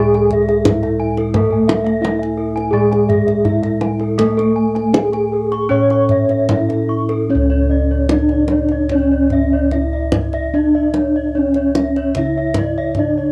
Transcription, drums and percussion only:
0.14 kendang slap
0.31 kendang low
0.48 kendang slap
0.65 kendang high, kendang low
0.83 kendang slap
1.17 kendang slap
1.34 kendang high, kendang low
1.69 kendang high
1.87 kendang slap
2.05 kendang high
2.23 kendang slap
2.57 kendang slap
2.93 kendang slap
3.10 kendang low
3.28 kendang slap
3.45 kendang low
3.63 kendang slap
3.81 kendang high
4.00 kendang slap
4.19 kendang high, kendang low
4.39 kendang slap
4.76 kendang slap
4.94 kendang high
5.13 kendang slap
5.52 kendang slap
5.90 kendang slap
6.09 kendang low
6.29 kendang slap
6.49 kendang high, kendang low
6.70 kendang slap
7.09 kendang slap
8.09 kendang high
8.29 kendang slap
8.48 kendang high
8.69 kendang slap
8.89 kendang slap, kendang low
9.30 kendang slap, kendang low
9.71 kendang slap, kendang low
10.12 kendang high, kendang low
10.33 kendang slap
10.94 kendang high
11.54 kendang slap
11.75 kendang high
11.96 kendang slap
12.15 kendang slap, kendang low
12.54 kendang slap, kendang high, kendang low
12.95 kendang slap, kendang low

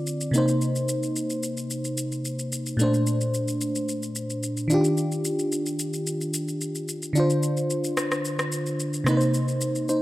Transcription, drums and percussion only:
0.07 shaker
0.21 shaker
0.34 shaker
0.48 shaker
0.61 shaker
0.76 shaker
0.89 shaker
1.03 shaker
1.16 shaker
1.30 shaker
1.43 shaker
1.57 shaker
1.70 shaker
1.85 shaker
1.98 shaker
2.12 shaker
2.25 shaker
2.39 shaker
2.52 shaker
2.66 shaker
2.79 shaker
2.94 shaker
3.07 shaker
3.21 shaker
3.34 shaker
3.48 shaker
3.61 shaker
3.75 shaker
3.89 shaker
4.03 shaker
4.16 shaker
4.30 shaker
4.43 shaker
4.57 shaker
4.70 shaker
4.84 shaker
4.97 shaker
5.12 shaker
5.25 shaker
5.39 shaker
5.52 shaker
5.66 shaker
5.79 shaker
5.93 shaker
6.07 shaker
6.21 shaker
6.34 shaker
6.48 shaker
6.61 shaker
6.75 shaker
6.88 shaker
7.02 shaker
7.16 shaker
7.30 shaker
7.43 shaker
7.57 shaker
7.70 shaker
7.84 shaker
7.97 cross-stick, shaker
8.12 cross-stick, shaker
8.25 shaker
8.39 cross-stick, shaker
8.52 shaker
8.66 shaker
8.80 shaker
8.93 shaker
9.06 cross-stick, shaker
9.21 shaker
9.34 shaker
9.48 shaker
9.61 shaker
9.75 shaker
9.89 shaker

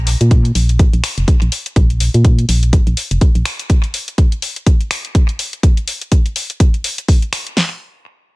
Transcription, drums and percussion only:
0.07 open hi-hat
0.21 closed hi-hat
0.31 kick, closed hi-hat
0.45 closed hi-hat
0.55 open hi-hat
0.69 closed hi-hat
0.79 kick, closed hi-hat
0.93 closed hi-hat
1.04 finger snap, open hi-hat
1.18 closed hi-hat
1.28 kick, closed hi-hat
1.42 closed hi-hat
1.52 open hi-hat
1.66 closed hi-hat
1.76 kick, closed hi-hat
1.90 closed hi-hat
2.00 open hi-hat
2.14 closed hi-hat
2.25 kick, closed hi-hat
2.39 closed hi-hat
2.49 open hi-hat
2.63 closed hi-hat
2.73 kick, closed hi-hat
2.87 closed hi-hat
2.97 open hi-hat
3.11 closed hi-hat
3.21 kick, closed hi-hat
3.35 closed hi-hat
3.45 finger snap, open hi-hat
3.59 closed hi-hat
3.70 kick, closed hi-hat
3.84 closed hi-hat
3.94 open hi-hat
4.08 closed hi-hat
4.18 kick, closed hi-hat
4.32 closed hi-hat
4.42 open hi-hat
4.56 closed hi-hat
4.66 kick, closed hi-hat
4.81 closed hi-hat
4.91 finger snap, open hi-hat
5.05 closed hi-hat
5.15 kick, closed hi-hat
5.29 closed hi-hat
5.39 open hi-hat
5.53 closed hi-hat
5.63 kick, closed hi-hat
5.77 closed hi-hat
5.88 open hi-hat
6.01 closed hi-hat
6.12 kick, closed hi-hat
6.26 closed hi-hat
6.36 open hi-hat
6.50 closed hi-hat
6.60 kick, closed hi-hat
6.74 closed hi-hat
6.84 open hi-hat
6.98 closed hi-hat
7.08 kick, open hi-hat
7.22 closed hi-hat
7.33 finger snap, open hi-hat
7.47 closed hi-hat
7.57 snare, open hi-hat

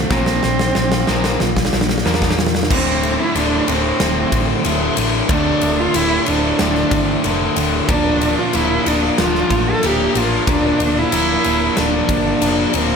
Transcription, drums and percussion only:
0.10 kick, snare
0.26 snare
0.43 snare
0.59 snare
0.75 snare
0.92 snare
1.07 snare
1.24 snare
1.40 snare
1.57 kick, snare
1.65 snare
1.73 snare
1.81 snare
1.89 snare
1.98 snare
2.06 snare
2.14 snare
2.22 kick, snare
2.31 snare
2.39 snare
2.47 snare
2.55 snare
2.63 snare
2.71 kick, crash
3.03 ride
3.35 ride
3.68 ride
4.00 snare, ride
4.32 kick, ride
4.65 ride
4.97 ride
5.29 kick, ride
5.61 ride
5.94 ride
6.26 ride
6.59 snare, ride
6.75 snare
6.91 kick, ride
7.24 ride
7.56 ride
7.89 kick, ride
8.21 ride
8.53 ride
8.86 ride
9.18 snare, ride
9.35 snare
9.50 kick, ride
9.83 ride
10.15 ride
10.47 kick, ride
10.80 ride
11.12 ride
11.44 ride
11.77 snare, ride
12.09 kick, ride
12.42 ride
12.74 ride

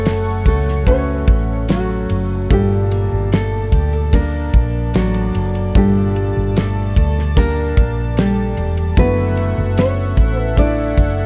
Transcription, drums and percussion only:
0.05 snare, ride
0.46 kick, ride
0.68 snare
0.87 kick, ride
1.28 kick, ride
1.69 snare, ride
2.10 ride
2.51 kick, ride
2.91 ride
3.32 snare, ride
3.72 kick, ride
4.13 kick, ride
4.53 kick, ride
4.94 snare, ride
5.14 ride
5.35 ride
5.55 ride
5.75 kick, ride
6.16 ride
6.56 snare, ride
6.96 kick, ride
7.19 snare
7.37 kick, ride
7.77 kick, ride
8.17 snare, ride
8.57 ride
8.77 ride
8.97 kick, ride
9.37 ride
9.78 snare, ride
10.17 kick, ride
10.57 kick, ride
10.97 kick, ride

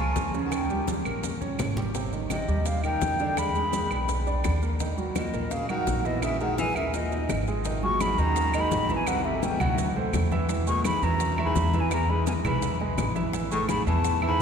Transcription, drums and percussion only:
0.16 high bongo, low bongo, high conga, maracas
0.34 high bongo, high conga, maracas
0.52 high bongo, high conga, claves, maracas
0.70 high bongo, high conga, maracas
0.88 high bongo, high conga, maracas
1.05 high conga, claves, maracas
1.24 high bongo, high conga, maracas
1.42 high bongo, high conga, maracas
1.59 high bongo, low bongo, low conga, claves, maracas
1.77 high bongo, low conga, maracas
1.95 high bongo, high conga, maracas
2.13 high bongo, high conga, maracas
2.30 high bongo, high conga, claves, maracas
2.48 high conga, maracas
2.66 high bongo, high conga, maracas
2.83 high bongo, high conga, claves, maracas
3.02 high bongo, low bongo, high conga, maracas
3.19 high bongo, high conga, maracas
3.37 high bongo, high conga, claves, maracas
3.55 high bongo, high conga, maracas
3.73 high bongo, high conga, maracas
3.91 high conga, claves, maracas
4.09 high bongo, high conga, maracas
4.27 high bongo, high conga, maracas
4.44 high bongo, low bongo, high conga, claves, maracas
4.62 high bongo, maracas
4.80 high bongo, high conga, maracas
4.98 high bongo, high conga, maracas
5.16 high bongo, high conga, claves, maracas
5.34 high conga, maracas
5.51 high bongo, high conga, maracas
5.69 high bongo, high conga, claves, maracas
5.87 high bongo, low bongo, high conga, maracas
6.05 high bongo, high conga, maracas
6.22 high bongo, high conga, claves, maracas
6.40 high bongo, high conga, maracas
6.58 high bongo, high conga, maracas
6.76 high conga, claves, maracas
6.94 high bongo, high conga, maracas
7.12 high bongo, high conga, maracas
7.29 high bongo, low bongo, high conga, claves, maracas
7.47 high bongo, maracas
7.65 high bongo, high conga, maracas
7.83 high bongo, high conga
8.00 high bongo, high conga, claves, maracas
8.18 high conga, maracas
8.36 high bongo, high conga, maracas
8.54 high bongo, high conga, claves, maracas
8.71 high bongo, low bongo, high conga, maracas
8.89 high bongo, high conga, maracas
9.07 high bongo, high conga, claves, maracas
9.25 high bongo, high conga
9.43 high bongo, high conga, maracas
9.60 high conga, low conga, claves, maracas
9.78 high bongo, high conga, maracas
9.96 high bongo, high conga
10.13 high bongo, low bongo, high conga, claves, maracas
10.31 high bongo, high conga, maracas
10.49 high bongo, high conga, maracas
10.67 high bongo, high conga, maracas
10.85 high bongo, high conga, claves, maracas
11.03 high conga, maracas
11.20 high bongo, high conga, maracas
11.38 high bongo, high conga, claves
11.56 high bongo, low bongo, high conga, maracas
11.73 high bongo, high conga, maracas
11.91 high bongo, high conga, claves, maracas
12.09 high bongo, high conga
12.27 high bongo, high conga, maracas
12.45 high conga, low conga, claves, maracas
12.62 high bongo, high conga, maracas
12.80 high bongo, high conga
12.98 high bongo, low bongo, high conga, claves, maracas
13.16 high bongo, high conga, maracas
13.33 high bongo, high conga, maracas
13.51 high bongo, high conga, maracas
13.69 high bongo, high conga, claves, maracas
13.87 high conga, maracas
14.05 high bongo, high conga, maracas
14.22 high bongo, high conga, claves

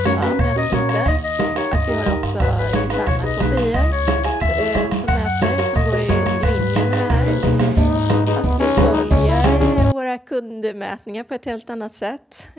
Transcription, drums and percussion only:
0.05 bombo rim, high conga, short guiro
0.22 bombo rim, short guiro
0.39 bombo low, bombo rim, high conga, long guiro
0.72 bombo rim, high conga, short guiro
0.89 bombo rim, short guiro
1.06 bombo low, bombo rim, high conga, long guiro
1.40 bombo rim, high conga, short guiro
1.56 bombo rim, short guiro
1.73 bombo low, bombo rim, high conga, long guiro
2.06 bombo rim, high conga, short guiro
2.23 bombo rim, short guiro
2.40 bombo low, bombo rim, high conga, high timbale, long guiro
2.73 bombo rim, high conga, high timbale, short guiro
2.90 bombo rim, high timbale, short guiro
3.06 bombo low, bombo rim, high conga, high timbale, long guiro
3.40 bombo rim, high conga, high timbale, low timbale, short guiro
3.57 bombo rim, high timbale, short guiro
3.74 bombo low, bombo rim, high conga, high timbale, long guiro
4.07 bombo rim, high conga, high timbale, short guiro
4.24 bombo rim, high timbale, short guiro
4.40 bombo low, bombo rim, high conga, high timbale, long guiro
4.74 bombo rim, high conga, high timbale, short guiro
4.91 bombo rim, high conga, high timbale, short guiro
5.08 bombo low, bombo rim, high conga, high timbale, long guiro
5.41 bombo rim, high conga, high timbale, short guiro
5.58 bombo rim, high timbale, short guiro
5.75 bombo low, bombo rim, high conga, high timbale, long guiro
6.09 bombo rim, high conga, high timbale, low timbale, short guiro
6.26 bombo rim, high conga, high timbale, short guiro
6.43 bombo low, bombo rim, high conga, high timbale, long guiro
6.59 high conga
6.76 bombo rim, high conga, high timbale, short guiro
6.93 bombo rim, high timbale, short guiro
7.09 bombo low, bombo rim, high conga, high timbale, long guiro
7.27 low timbale
7.43 bombo low, bombo rim, high conga, low timbale, short guiro
7.59 bombo rim, high conga, low timbale, short guiro
7.77 bombo low, cowbell, high conga, long guiro
8.10 bombo rim, high conga, short guiro
8.27 short guiro
8.44 bombo low, cowbell, high conga, long guiro
8.77 bombo low, bombo rim, high conga, short guiro
8.94 short guiro
9.11 bombo low, cowbell, high conga, long guiro
9.44 bombo rim, high conga, short guiro
9.61 low conga, short guiro
9.78 bombo low, cowbell, high conga, long guiro

